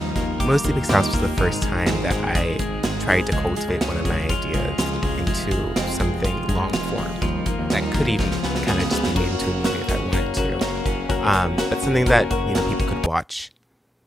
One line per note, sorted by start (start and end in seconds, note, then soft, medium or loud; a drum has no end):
0.00 0.12 D#2 loud
0.00 0.15 D#3 medium
0.00 1.38 F3 medium
0.00 0.16 G3 medium
0.00 0.15 A#3 medium
0.00 0.16 A#3 medium
0.00 0.15 D#4 medium
0.00 0.13 F4 medium
0.14 0.46 D#2 medium
0.14 0.38 A#3 soft
0.14 0.39 D#4 soft
0.14 0.40 F4 medium
0.14 kick medium
0.14 snare soft
0.14 closed hi-hat medium
0.38 0.64 G3 medium
0.38 0.64 A#3 medium
0.38 0.63 D#4 medium
0.38 0.62 F4 medium
0.38 0.88 G4 medium
0.38 kick medium
0.38 closed hi-hat medium
0.63 0.85 D#2 medium
0.63 0.88 A#3 soft
0.63 0.89 D#4 medium
0.63 0.88 F4 medium
0.63 kick medium
0.63 closed hi-hat medium
0.88 1.09 D#2 medium
0.88 1.13 D#3 medium
0.88 1.13 G3 medium
0.88 1.14 A#3 medium
0.88 1.13 D#4 medium
0.88 1.11 F4 medium
0.88 1.43 G4 medium
0.88 snare loud
0.88 closed hi-hat medium
1.12 1.34 D#2 medium
1.12 1.38 A#3 soft
1.12 1.37 D#4 soft
1.12 1.37 F4 soft
1.12 kick medium
1.12 open hi-hat medium
1.37 1.58 G#1 loud
1.37 1.62 G#2 medium
1.37 1.62 D#3 medium
1.37 1.62 G#3 medium
1.37 1.62 C4 medium
1.37 1.61 D#4 medium
1.37 1.60 G#4 medium
1.37 kick medium
1.37 closed hi-hat medium
1.61 1.85 G#3 soft
1.61 1.86 C4 soft
1.61 1.86 D#4 soft
1.61 1.86 G#4 soft
1.61 kick medium
1.61 closed hi-hat medium
1.75 1.85 G#1 medium
1.86 2.07 G#1 loud
1.86 2.10 G#2 medium
1.86 2.11 D#3 medium
1.86 2.11 G#3 medium
1.86 2.10 C4 medium
1.86 2.09 D#4 medium
1.86 2.08 G#4 medium
1.86 snare loud
1.86 closed hi-hat medium
2.10 2.41 G#1 loud
2.10 2.33 G#3 soft
2.10 2.34 C4 soft
2.10 2.35 D#4 soft
2.10 2.35 G#4 soft
2.10 kick medium
2.10 snare soft
2.10 closed hi-hat medium
2.34 2.59 G#3 medium
2.34 2.59 C4 medium
2.34 2.58 D#4 medium
2.34 2.57 G#4 medium
2.34 kick medium
2.34 closed hi-hat medium
2.59 2.79 G#1 medium
2.59 2.83 G#3 soft
2.59 2.83 C4 soft
2.59 2.84 D#4 soft
2.59 2.83 G#4 medium
2.59 kick medium
2.59 closed hi-hat medium
2.83 3.04 G#1 medium
2.83 3.08 G#2 medium
2.83 3.08 D#3 medium
2.83 3.08 G#3 medium
2.83 3.09 C4 medium
2.83 3.07 D#4 medium
2.83 3.07 G#4 medium
2.83 snare loud
2.83 closed hi-hat medium
3.08 3.28 G#1 loud
3.08 3.31 G#3 soft
3.08 3.32 C4 soft
3.08 3.32 D#4 medium
3.08 3.32 G#4 medium
3.08 open hi-hat medium
3.31 3.52 C#2 medium
3.31 3.56 C#3 medium
3.31 3.57 F3 medium
3.31 3.57 G#3 medium
3.31 3.56 F4 medium
3.31 3.54 G#4 medium
3.31 kick loud
3.31 closed hi-hat medium
3.55 3.80 G#3 soft
3.55 3.81 F4 medium
3.55 3.80 G#4 medium
3.55 closed hi-hat medium
3.68 3.79 C#2 medium
3.80 4.01 C#2 loud
3.80 4.05 C#3 medium
3.80 4.05 F3 medium
3.80 4.06 G#3 medium
3.80 5.32 C#4 medium
3.80 4.05 F4 medium
3.80 4.04 G#4 medium
3.80 snare loud
3.80 closed hi-hat medium
4.05 4.35 C#2 loud
4.05 4.29 G#3 soft
4.05 4.30 F4 soft
4.05 4.30 G#4 soft
4.05 kick medium
4.05 closed hi-hat medium
4.29 4.54 F3 medium
4.29 4.55 G#3 medium
4.29 4.54 F4 medium
4.29 4.53 G#4 medium
4.29 kick medium
4.29 closed hi-hat medium
4.54 4.74 C#2 medium
4.54 4.78 G#3 soft
4.54 4.79 F4 medium
4.54 4.78 G#4 medium
4.54 kick medium
4.54 closed hi-hat medium
4.78 4.98 C#2 loud
4.78 5.03 C#3 medium
4.78 5.03 F3 medium
4.78 5.03 G#3 medium
4.78 5.03 F4 medium
4.78 5.01 G#4 medium
4.78 snare loud
4.78 closed hi-hat medium
5.03 5.29 C#2 loud
5.03 5.26 G#3 soft
5.03 5.27 F4 soft
5.03 5.27 G#4 medium
5.03 kick medium
5.03 open hi-hat medium
5.26 5.47 F1 medium
5.26 5.51 F2 medium
5.26 5.51 C3 medium
5.26 5.52 F3 medium
5.26 5.52 G#3 medium
5.26 5.50 F4 medium
5.26 5.50 G#4 medium
5.26 kick loud
5.26 closed hi-hat medium
5.51 5.75 F3 soft
5.51 5.76 G#3 soft
5.51 5.76 F4 medium
5.51 5.75 G#4 medium
5.51 kick medium
5.51 closed hi-hat medium
5.63 5.73 F1 loud
5.75 5.96 F1 medium
5.75 6.00 F2 medium
5.75 6.00 C3 medium
5.75 6.00 F3 medium
5.75 6.00 G#3 medium
5.75 7.27 C4 medium
5.75 5.99 F4 medium
5.75 5.98 G#4 medium
5.75 snare medium
5.75 closed hi-hat medium
5.99 6.30 F1 medium
5.99 6.22 F3 soft
5.99 6.23 G#3 soft
5.99 6.24 F4 medium
5.99 6.24 G#4 medium
5.99 kick medium
5.99 closed hi-hat medium
6.23 6.48 F3 medium
6.23 6.49 G#3 medium
6.23 6.48 F4 medium
6.23 6.47 G#4 medium
6.23 kick medium
6.23 closed hi-hat medium
6.48 6.69 F1 medium
6.48 6.72 F3 soft
6.48 6.72 G#3 medium
6.48 6.73 F4 medium
6.48 6.73 G#4 medium
6.48 kick medium
6.48 closed hi-hat medium
6.72 6.93 F1 medium
6.72 6.97 F2 medium
6.72 6.97 C3 medium
6.72 6.97 F3 medium
6.72 6.97 G#3 medium
6.72 6.96 F4 medium
6.72 6.95 G#4 medium
6.72 snare loud
6.72 closed hi-hat medium
6.96 7.18 F1 medium
6.96 7.21 F3 soft
6.96 7.21 G#3 soft
6.96 7.21 F4 soft
6.96 7.21 G#4 medium
6.96 open hi-hat medium
7.21 7.42 D#2 medium
7.21 7.46 D#3 medium
7.21 8.18 F3 medium
7.21 7.46 G3 medium
7.21 7.46 A#3 medium
7.21 7.46 D#4 medium
7.21 7.44 F4 medium
7.21 kick loud
7.21 closed hi-hat medium
7.45 7.70 A#3 soft
7.45 7.71 D#4 soft
7.45 7.70 F4 soft
7.45 kick medium
7.45 closed hi-hat medium
7.59 7.68 D#2 medium
7.70 7.91 D#2 loud
7.70 7.94 D#3 medium
7.70 7.95 G3 medium
7.70 7.95 A#3 medium
7.70 7.83 C#4 medium
7.70 7.95 D#4 medium
7.70 7.93 F4 medium
7.70 snare medium
7.70 closed hi-hat medium
7.83 8.24 D#4 soft
7.94 8.14 D#2 medium
7.94 8.20 A#3 soft
7.94 8.19 D#4 soft
7.94 8.19 F4 medium
7.94 kick medium
7.94 snare soft
7.94 closed hi-hat medium
8.19 8.39 C#2 loud
8.19 9.21 F3 medium
8.19 8.43 G#3 medium
8.19 8.44 B3 medium
8.19 8.43 F4 medium
8.19 8.41 G#4 medium
8.19 kick medium
8.19 snare soft
8.31 snare soft
8.43 8.63 C#2 medium
8.43 8.67 B3 soft
8.43 8.67 F4 medium
8.43 8.67 G#4 medium
8.43 snare medium
8.55 snare medium
8.67 8.88 C#2 medium
8.67 8.91 C#3 medium
8.67 8.91 G#3 medium
8.67 8.92 B3 medium
8.67 8.92 F4 medium
8.67 8.90 G#4 medium
8.67 snare medium
8.79 snare medium
8.91 9.12 C#2 medium
8.91 9.16 B3 soft
8.91 9.16 F4 soft
8.91 9.16 G#4 medium
8.91 snare medium
9.03 snare medium
9.15 9.36 F#1 loud
9.15 9.40 F#3 medium
9.15 10.13 A#3 medium
9.15 9.47 C#4 loud
9.15 9.40 C#4 medium
9.15 9.47 F#4 medium
9.15 9.39 F#4 medium
9.15 9.38 A#4 medium
9.15 9.48 A#4 loud
9.15 kick medium
9.15 crash medium
9.39 9.70 F#1 medium
9.39 9.63 C#4 soft
9.39 9.64 F#4 medium
9.39 9.64 A#4 medium
9.39 closed hi-hat medium
9.64 9.88 F#3 medium
9.64 9.95 C#4 medium
9.64 9.89 C#4 medium
9.64 9.96 F#4 medium
9.64 9.88 F#4 medium
9.64 9.86 A#4 medium
9.64 9.96 A#4 medium
9.64 snare medium
9.64 closed hi-hat medium
9.87 10.09 F#1 loud
9.87 10.11 C#4 soft
9.87 10.13 F#4 medium
9.87 10.12 A#4 soft
9.87 kick medium
9.87 snare soft
9.87 closed hi-hat medium
10.12 10.33 F#1 loud
10.12 10.37 F#3 medium
10.12 10.61 A#3 medium
10.12 10.28 C#4 medium
10.12 10.37 C#4 medium
10.12 10.29 F#4 medium
10.12 10.36 F#4 medium
10.12 10.35 A#4 medium
10.12 10.29 A#4 medium
10.12 kick medium
10.12 closed hi-hat medium
10.36 10.57 F#1 loud
10.36 10.53 C#4 medium
10.36 10.59 C#4 soft
10.36 10.60 F#4 soft
10.36 10.53 F#4 medium
10.36 10.61 A#4 medium
10.36 10.54 A#4 medium
10.36 kick medium
10.36 closed hi-hat medium
10.60 10.81 F#1 loud
10.60 10.85 F#3 medium
10.60 11.09 A#3 medium
10.60 10.85 C#4 medium
10.60 10.92 C#4 medium
10.60 10.84 F#4 medium
10.60 10.93 F#4 medium
10.60 10.82 A#4 medium
10.60 10.93 A#4 medium
10.60 snare loud
10.60 closed hi-hat medium
10.84 11.06 F#1 loud
10.84 11.08 C#4 soft
10.84 11.08 F#4 soft
10.84 11.09 A#4 medium
10.84 kick medium
10.84 closed hi-hat medium
11.08 11.30 F#1 loud
11.08 11.33 F#3 medium
11.08 12.06 A#3 medium
11.08 11.34 C#4 medium
11.08 11.41 C#4 medium
11.08 11.33 F#4 medium
11.08 11.41 F#4 medium
11.08 11.32 A#4 medium
11.08 11.42 A#4 loud
11.08 kick loud
11.08 closed hi-hat medium
11.33 11.64 F#1 medium
11.33 11.57 C#4 soft
11.33 11.57 F#4 soft
11.33 11.58 A#4 medium
11.33 closed hi-hat medium
11.57 11.82 F#3 medium
11.57 11.83 C#4 medium
11.57 11.90 C#4 medium
11.57 11.82 F#4 medium
11.57 11.90 F#4 medium
11.57 11.80 A#4 medium
11.57 11.91 A#4 medium
11.57 snare loud
11.57 closed hi-hat medium
11.81 12.03 F#1 loud
11.81 12.06 C#4 soft
11.81 12.07 F#4 soft
11.81 12.06 A#4 medium
11.81 closed hi-hat medium
12.06 12.27 F#1 loud
12.06 12.31 F#3 medium
12.06 12.55 A#3 medium
12.06 12.22 C#4 medium
12.06 12.31 C#4 medium
12.06 12.23 F#4 medium
12.06 12.30 F#4 medium
12.06 12.24 A#4 medium
12.06 12.29 A#4 medium
12.06 kick medium
12.06 closed hi-hat medium
12.30 12.51 F#1 medium
12.30 12.47 C#4 medium
12.30 12.54 C#4 soft
12.30 12.55 F#4 medium
12.30 12.47 F#4 medium
12.30 12.55 A#4 medium
12.30 12.48 A#4 medium
12.30 kick medium
12.30 closed hi-hat medium
12.55 12.75 F#1 loud
12.55 12.79 F#3 medium
12.55 13.06 A#3 medium
12.55 12.80 C#4 medium
12.55 12.87 C#4 medium
12.55 12.79 F#4 medium
12.55 12.87 F#4 medium
12.55 12.78 A#4 medium
12.55 12.88 A#4 medium
12.55 snare loud
12.55 closed hi-hat medium
12.79 13.00 F#1 loud
12.79 13.04 C#4 soft
12.79 13.04 F#4 soft
12.79 13.04 A#4 medium
12.79 kick medium
12.79 closed hi-hat medium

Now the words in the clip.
Mostly Picks House was the first time that I tried to cultivate one of my ideas into something long form that could even kind of just be made into a movie if I wanted to. Um, but something that, you know, people could watch